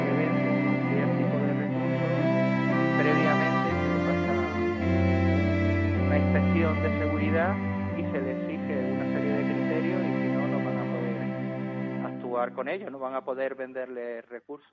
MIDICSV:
0, 0, Header, 1, 5, 480
1, 0, Start_track
1, 0, Key_signature, 0, "major"
1, 0, Tempo, 949367
1, 876, Time_signature, 3, 2, 24, 8
1, 876, Tempo, 995025
1, 1836, Tempo, 1083032
1, 2316, Tempo, 1151631
1, 2796, Tempo, 1244813
1, 3276, Tempo, 1398601
1, 5719, End_track
2, 0, Start_track
2, 0, Title_t, "Cello"
2, 0, Program_c, 0, 42
2, 0, Note_on_c, 0, 62, 49
2, 636, Note_off_c, 0, 62, 0
2, 882, Note_on_c, 0, 64, 58
2, 1350, Note_on_c, 0, 67, 64
2, 1357, Note_off_c, 0, 64, 0
2, 1831, Note_on_c, 0, 65, 58
2, 1838, Note_off_c, 0, 67, 0
2, 2318, Note_on_c, 0, 64, 56
2, 2324, Note_off_c, 0, 65, 0
2, 2801, Note_on_c, 0, 62, 51
2, 2807, Note_off_c, 0, 64, 0
2, 3518, Note_off_c, 0, 62, 0
2, 3758, Note_on_c, 0, 64, 37
2, 4900, Note_off_c, 0, 64, 0
2, 5719, End_track
3, 0, Start_track
3, 0, Title_t, "Cello"
3, 0, Program_c, 1, 42
3, 0, Note_on_c, 1, 59, 35
3, 155, Note_on_c, 1, 62, 37
3, 162, Note_off_c, 1, 59, 0
3, 396, Note_off_c, 1, 62, 0
3, 398, Note_on_c, 1, 59, 38
3, 629, Note_on_c, 1, 62, 36
3, 636, Note_off_c, 1, 59, 0
3, 869, Note_off_c, 1, 62, 0
3, 872, Note_on_c, 1, 60, 43
3, 1113, Note_on_c, 1, 64, 36
3, 1120, Note_off_c, 1, 60, 0
3, 1347, Note_on_c, 1, 60, 36
3, 1354, Note_off_c, 1, 64, 0
3, 1583, Note_on_c, 1, 64, 39
3, 1590, Note_off_c, 1, 60, 0
3, 1829, Note_off_c, 1, 64, 0
3, 1831, Note_on_c, 1, 62, 38
3, 2065, Note_on_c, 1, 65, 34
3, 2071, Note_off_c, 1, 62, 0
3, 2307, Note_off_c, 1, 65, 0
3, 2310, Note_on_c, 1, 60, 37
3, 2549, Note_on_c, 1, 62, 31
3, 2556, Note_off_c, 1, 60, 0
3, 2791, Note_on_c, 1, 60, 28
3, 2797, Note_off_c, 1, 62, 0
3, 3023, Note_on_c, 1, 62, 31
3, 3029, Note_off_c, 1, 60, 0
3, 3271, Note_off_c, 1, 62, 0
3, 3273, Note_on_c, 1, 59, 29
3, 3513, Note_on_c, 1, 62, 28
3, 3518, Note_off_c, 1, 59, 0
3, 3760, Note_off_c, 1, 62, 0
3, 3762, Note_on_c, 1, 60, 29
3, 4904, Note_off_c, 1, 60, 0
3, 5719, End_track
4, 0, Start_track
4, 0, Title_t, "Cello"
4, 0, Program_c, 2, 42
4, 0, Note_on_c, 2, 53, 35
4, 158, Note_on_c, 2, 55, 39
4, 165, Note_off_c, 2, 53, 0
4, 395, Note_off_c, 2, 55, 0
4, 398, Note_on_c, 2, 53, 37
4, 640, Note_on_c, 2, 55, 36
4, 647, Note_off_c, 2, 53, 0
4, 877, Note_off_c, 2, 55, 0
4, 880, Note_on_c, 2, 52, 42
4, 1120, Note_on_c, 2, 55, 38
4, 1127, Note_off_c, 2, 52, 0
4, 1349, Note_on_c, 2, 52, 34
4, 1356, Note_off_c, 2, 55, 0
4, 1591, Note_on_c, 2, 55, 37
4, 1599, Note_off_c, 2, 52, 0
4, 1835, Note_off_c, 2, 55, 0
4, 1838, Note_on_c, 2, 53, 36
4, 2078, Note_on_c, 2, 57, 33
4, 2084, Note_off_c, 2, 53, 0
4, 2319, Note_off_c, 2, 57, 0
4, 2323, Note_on_c, 2, 54, 35
4, 2554, Note_on_c, 2, 57, 33
4, 2560, Note_off_c, 2, 54, 0
4, 2798, Note_on_c, 2, 54, 32
4, 2803, Note_off_c, 2, 57, 0
4, 3033, Note_on_c, 2, 57, 33
4, 3039, Note_off_c, 2, 54, 0
4, 3274, Note_off_c, 2, 57, 0
4, 3276, Note_on_c, 2, 55, 28
4, 3518, Note_on_c, 2, 53, 24
4, 3523, Note_off_c, 2, 55, 0
4, 3759, Note_off_c, 2, 53, 0
4, 3761, Note_on_c, 2, 55, 30
4, 4903, Note_off_c, 2, 55, 0
4, 5719, End_track
5, 0, Start_track
5, 0, Title_t, "Cello"
5, 0, Program_c, 3, 42
5, 0, Note_on_c, 3, 48, 42
5, 858, Note_off_c, 3, 48, 0
5, 876, Note_on_c, 3, 48, 41
5, 1817, Note_off_c, 3, 48, 0
5, 1831, Note_on_c, 3, 41, 41
5, 2304, Note_off_c, 3, 41, 0
5, 2316, Note_on_c, 3, 42, 40
5, 3274, Note_on_c, 3, 43, 35
5, 3279, Note_off_c, 3, 42, 0
5, 3663, Note_off_c, 3, 43, 0
5, 3763, Note_on_c, 3, 48, 31
5, 4905, Note_off_c, 3, 48, 0
5, 5719, End_track
0, 0, End_of_file